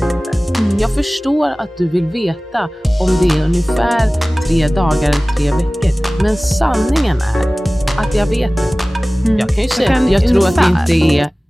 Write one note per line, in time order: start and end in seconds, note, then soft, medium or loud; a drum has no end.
0.00 0.19 A#1 medium
0.00 1.02 C#4 medium
0.00 2.81 F4 medium
0.00 1.02 F4 medium
0.00 1.00 G#4 medium
0.00 1.02 G#4 medium
0.00 2.81 C5 medium
0.00 0.21 C5 medium
0.00 1.02 C5 loud
0.10 cross-stick medium
0.10 closed hi-hat medium
0.25 closed hi-hat medium
0.33 0.44 A#1 medium
0.33 0.54 C5 medium
0.33 kick loud
0.33 open hi-hat loud
0.48 0.76 F2 medium
0.48 closed hi-hat medium
0.56 clap loud
0.71 0.81 G#4 medium
0.71 closed hi-hat medium
0.79 0.95 F1 medium
0.79 open hi-hat medium
0.93 1.02 G#1 loud
0.93 1.01 G4 loud
1.02 2.83 A#4 medium
2.85 3.17 G#1 loud
2.85 11.26 F#3 medium
2.85 6.25 B3 medium
2.85 6.25 D#4 medium
2.85 6.25 A#4 medium
2.85 3.05 D#5 loud
2.85 kick loud
2.85 closed hi-hat medium
2.85 crash loud
3.08 3.24 B3 medium
3.08 3.24 D#4 medium
3.08 3.24 F#4 medium
3.08 3.24 A#4 loud
3.08 open hi-hat loud
3.22 3.85 G#1 medium
3.22 closed hi-hat medium
3.31 clap loud
3.53 open hi-hat medium
3.68 4.89 B3 medium
3.68 4.89 D#4 medium
3.68 4.89 F#4 medium
3.68 4.89 A#4 loud
3.68 3.87 D#5 medium
3.76 cross-stick medium
3.76 closed hi-hat medium
3.91 closed hi-hat medium
3.99 4.11 G#1 loud
3.99 4.20 D#5 medium
3.99 kick loud
3.99 open hi-hat loud
4.14 4.42 D#2 medium
4.14 closed hi-hat medium
4.22 clap loud
4.37 4.47 B4 medium
4.37 closed hi-hat medium
4.37 high woodblock medium
4.45 4.61 D#1 medium
4.45 open hi-hat loud
4.60 5.00 F#1 medium
4.60 4.79 A#4 loud
4.68 closed hi-hat medium
4.91 5.02 B3 medium
4.91 5.02 D#4 medium
4.91 5.02 F#4 medium
4.91 5.12 A#4 medium
4.91 5.02 A#4 medium
4.91 open hi-hat loud
5.06 5.69 G#1 medium
5.06 closed hi-hat medium
5.14 clap loud
5.29 high woodblock medium
5.37 cross-stick medium
5.37 open hi-hat medium
5.51 5.58 B3 medium
5.51 5.58 D#4 medium
5.51 5.58 F#4 medium
5.51 5.58 A#4 medium
5.59 5.80 A#4 medium
5.59 closed hi-hat medium
5.74 closed hi-hat medium
5.82 6.25 G#1 medium
5.82 kick loud
5.82 cross-stick medium
5.82 open hi-hat loud
5.97 6.16 A#4 medium
5.97 closed hi-hat medium
6.05 clap loud
6.20 kick loud
6.20 closed hi-hat medium
6.20 high woodblock medium
6.28 10.14 D4 medium
6.28 10.14 A4 medium
6.28 10.14 C#5 medium
6.28 6.44 D5 medium
6.28 open hi-hat loud
6.43 6.49 B1 medium
6.51 6.83 B1 loud
6.51 6.72 D5 loud
6.51 kick loud
6.51 closed hi-hat medium
6.74 6.91 D4 medium
6.74 6.91 F#4 medium
6.74 6.91 A4 medium
6.74 6.91 C#5 loud
6.74 open hi-hat loud
6.89 7.52 B1 loud
6.89 closed hi-hat medium
6.97 clap loud
7.20 open hi-hat medium
7.35 8.55 D4 medium
7.35 8.55 F#4 medium
7.35 8.55 A4 medium
7.35 8.55 C#5 loud
7.35 7.53 D5 medium
7.43 cross-stick medium
7.43 closed hi-hat medium
7.58 closed hi-hat medium
7.66 7.77 B1 medium
7.66 7.86 D5 medium
7.66 kick loud
7.66 open hi-hat loud
7.80 8.08 F#1 medium
7.80 closed hi-hat medium
7.89 clap loud
8.03 8.14 B4 medium
8.03 closed hi-hat medium
8.03 high woodblock medium
8.11 8.28 F#1 medium
8.11 open hi-hat medium
8.26 8.66 A1 medium
8.26 8.45 A4 loud
8.34 closed hi-hat medium
8.57 8.69 D4 medium
8.57 8.69 F#4 medium
8.57 8.78 A4 medium
8.57 8.69 A4 medium
8.57 8.69 C#5 medium
8.57 open hi-hat loud
8.72 9.35 B1 loud
8.72 kick medium
8.72 closed hi-hat medium
8.80 clap loud
8.95 closed hi-hat soft
8.95 high woodblock medium
9.03 cross-stick medium
9.03 open hi-hat medium
9.26 9.47 A4 medium
9.26 closed hi-hat medium
9.41 closed hi-hat medium
9.49 kick loud
9.49 cross-stick medium
9.49 open hi-hat loud
9.64 9.83 B4 medium
9.64 closed hi-hat medium
9.72 clap loud
9.87 9.93 D4 medium
9.87 9.93 F#4 medium
9.87 9.93 A4 medium
9.87 9.93 C#5 loud
9.87 kick loud
9.87 closed hi-hat medium
9.87 high woodblock medium
9.95 10.11 D4 medium
9.95 10.11 F#4 medium
9.95 10.11 A4 medium
9.95 10.11 C#5 medium
9.95 10.11 C#5 loud
9.95 open hi-hat medium
10.10 10.16 F#1 medium
10.17 10.50 D#2 loud
10.17 11.26 C#4 medium
10.17 11.26 F4 medium
10.17 11.26 A#4 medium
10.17 10.38 C#5 loud
10.17 kick loud
10.17 closed hi-hat medium
10.17 shaker medium
10.33 shaker soft
10.41 10.57 F#3 medium
10.41 10.57 A#3 medium
10.41 10.57 C#4 medium
10.41 10.57 F4 loud
10.41 open hi-hat loud
10.41 shaker loud
10.55 11.18 D#2 loud
10.55 closed hi-hat medium
10.55 shaker soft
10.64 clap loud
10.64 shaker medium
10.78 shaker soft
10.86 open hi-hat medium
10.86 shaker loud
11.01 11.26 F#3 medium
11.01 11.26 A#3 medium
11.01 11.26 C#4 medium
11.01 11.26 F4 loud
11.01 11.20 C#5 medium
11.01 shaker soft
11.09 cross-stick medium
11.09 closed hi-hat medium
11.09 shaker medium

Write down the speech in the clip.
inte. Mm. Jag förstår att du vill veta om det är ungefär tre dagar eller tre veckor. Men sanningen är att jag vet inte. Mm. Jag kan ju säga kan att jag tror att det inte är,